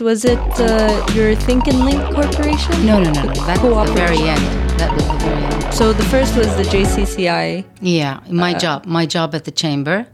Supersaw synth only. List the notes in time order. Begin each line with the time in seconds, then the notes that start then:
0.27 F#3 C#4 F#4
0.58 F#3 C#4 F#4
1.91 F#3 C#4 F#4
2.22 F#3 C#4 F#4
3.55 A3 E4 A4
3.87 A3 E4 A4
5.20 A3 E4 A4
5.51 A3 E4 A4
6.23 A3 E4 A4
6.33 A3 E4 A4
6.84 F#3 C#4 F#4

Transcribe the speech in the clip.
Was it uh, your Think and Link Corporation? no, no, no, no. That was the very end. sorry. That was the very end. So the first was the JCCI, Yeah, my Uh, job, my job at the chamber.